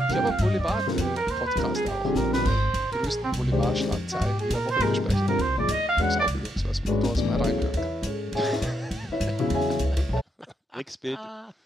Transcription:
0.00 F5
0.09 A#2 D3 G3 C4 F4 A#4, ride
0.13 G5
0.19 G2
0.27 D#2 F5, ride
0.39 G#2 D#5, hi-hat pedal, ride
0.48 G2
0.59 D#2 D5
0.68 G2 C5, ride
0.79 snare
0.86 D3 G3 C4 D#4 F4 A#4, snare
0.98 F2 G4, hi-hat pedal, ride
1.16 A#4, ride
1.27 D#2 C5, ride
1.46 B4
1.56 D2 D3 G3 C4 F4 A#4, hi-hat pedal, ride
1.75 G#4, ride
1.85 G1 G4, ride
2.04 D3 G3 C4 F4 G4 G#4
2.15 A#1 A#4, snare, hi-hat pedal
2.33 B4, snare
2.45 G#1 C5, kick, crash
2.74 G1, hi-hat pedal, ride
2.92 A#4, muted upright bass stroke, ride
3.03 A#1 G#4, ride
3.24 C4
3.32 C2, hi-hat pedal, ride
3.52 D#3 G#3 D4 G4 C5
3.62 D#2, ride
3.81 snare
3.91 F2, hi-hat pedal, ride
4.10 F#4, ride
4.21 G#2, ride
4.25 G4
4.39 G#4, ride
4.50 A#2, hi-hat pedal, ride
4.54 A#4
4.69 C5, ride
4.79 G#2 C3 F3 A#3 D#4 G#4 A#4, ride
5.01 D#4
5.09 G2, hi-hat pedal, ride
5.13 G4
5.28 D3 G3 C4 F4 A#4, ride
5.38 D#2 C5, ride
5.47 C2
5.57 G#1 F3 A#3 D#4 G#4 D5
5.68 D2 D#5, hi-hat pedal, ride
5.89 F5
5.97 E2 G#3 C#4 D4 F#4 B4, ride
6.02 F#5
6.20 D5
6.26 C#2, hi-hat pedal, ride
6.44 muted upright bass stroke, ride
6.56 F#1
6.85 G#1 G#3 C#4 D4 F#4 B4, hi-hat pedal
7.03 snare
7.15 A1 B2 E3 A3 D4, kick, crash
7.25 G#1
7.34 E1 C#4 G#4 A4 C#5
7.44 C#2 C#3 F#3 B3 E4, hi-hat pedal, ride
7.62 kick, ride
7.74 E2 B4 E5, ride
7.78 E4 C#5
8.02 G#2 C#5, hi-hat pedal, ride
8.07 C#4 G#4 A4
8.32 A2 G#4 C#5 E5 G#5, ride
8.43 snare
8.53 E4 B4 C#5 E5, snare
8.62 B2, hi-hat pedal, ride
8.91 A2, ride
9.09 E4 B4 C#5 E5, muted upright bass stroke
9.20 G#2, hi-hat pedal, ride
9.39 C#3 F#3 B3 E4, ride
9.50 E2, ride
9.54 G#4 C#5 E5 G#5
9.61 snare
9.70 snare
9.79 C#2, hi-hat pedal, ride
9.84 E4 B4 C#5 E5
9.97 kick, ride
10.09 B1 A5
10.13 A4 C#5 E5

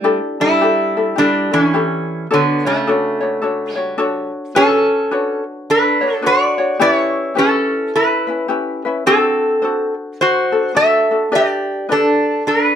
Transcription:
Already playing: G3
0.04 D4 E4 G4 A4
0.40 G3 D4 E4 A4
0.61 D4 E4 G4 A4
0.97 D4 E4 A4
1.16 G3 D4 E4 G4 A4
1.51 E3 C#4 D4 E4 A4
1.73 E4 G4 A4
2.31 D3 B3 D4 F#4 A4 C#5
2.65 C#3 A3 D4 F#4 C#5
2.87 D4 F#4 A4 C#5
3.21 D4 F#4 C#5
3.42 D4 F#4 A4 C#5
3.75 G3 D4 F#4 C#5
3.98 D4 F#4 A4 C#5
4.55 C#4 F#4 A4 B4 C#5
5.11 D4 F#4 B4 C#5
5.70 D4 B4
6.01 D4 F#4 C#5
6.15 A4
6.22 D4 F#4 B4 C#5
6.26 F#4 D5
6.58 D4 F#4 C#5
6.79 C#4 E4 G4 B4 D5
6.93 C#5
7.35 C#4 E4 G4 A4 B4
7.96 E4 B4
8.27 C#4 E4 B4
8.48 C#4 E4 G4 B4
8.85 C#4 E4 B4
9.06 C4 D4 F#4 A4 C5
9.62 D4 F#4 A4 C5
10.21 F#4 C5
10.52 D4 F#4 A4
10.74 D4 F#4 A4 C5 E5
11.11 D4 F#4 A4
11.32 D4 G4 B4 D5
11.36 G4
11.89 D4 G4 A4 B4 D5
12.47 D4 B4

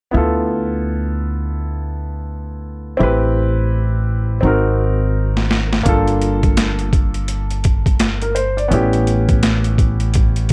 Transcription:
0.11 D2 B3 E4 F4
0.17 A4
2.97 A1 C4 E4 G4
3.03 B4
4.41 G#1 C4 D#4 F#4
4.47 A#4
5.37 snare
5.51 snare
5.73 snare
5.83 G1 A#3 D4 F4, kick, closed hi-hat
5.89 A4
6.07 closed hi-hat
6.22 closed hi-hat
6.43 kick, closed hi-hat
6.57 snare, closed hi-hat
6.79 closed hi-hat
6.93 kick, closed hi-hat
7.14 closed hi-hat
7.28 closed hi-hat
7.50 closed hi-hat
7.64 kick, closed hi-hat
7.86 kick, closed hi-hat
8.00 snare, closed hi-hat
8.22 A#4, closed hi-hat
8.35 C5, closed hi-hat
8.57 D5, closed hi-hat
8.68 A1 B3 C#4 E4, closed hi-hat
8.74 G4
8.93 closed hi-hat
9.07 closed hi-hat
9.29 kick, closed hi-hat
9.43 snare, closed hi-hat
9.64 closed hi-hat
9.78 kick, closed hi-hat
10.00 closed hi-hat
10.14 kick, closed hi-hat
10.36 closed hi-hat
10.49 closed hi-hat

